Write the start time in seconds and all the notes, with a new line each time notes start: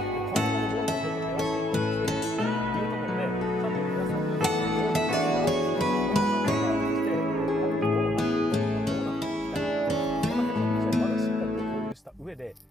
Already playing: G#2 G#3 B3 F#4 B4
0.01 D4
0.34 A2 C#4 E4 A4 F#5
0.69 E4
0.88 E5
1.03 E3
1.38 A4 C#5
1.72 A2 B4
2.04 C#4 A4
2.22 E4
2.39 B2 A3 B3 D#4 F#4 B4
2.74 D#4
3.08 F#3
3.41 A4
3.75 C#3 A4
4.09 D#3
4.41 E3 B3 D4 E4 A4 F#5
4.76 A4
4.95 E5
5.09 E3 D4 F#4 G#4 D5
5.44 G#4 C#5
5.77 F#3 B4
6.11 G#3
6.16 B4
6.44 A2 A3 C#4 E4 G#4 C#5
6.80 E4
7.14 E3
7.39 D4
7.48 G#4
7.81 A2 G#4
8.18 B3 E4
8.50 A2 A3 C#4 E4 G#4 C#5
8.87 C#4
9.22 E4
9.54 D4 E4 G#4
9.87 E3 C#4
10.23 B3
10.55 A2 A3 E4 F#4 A4
10.93 A3
11.57 A3 E4 A4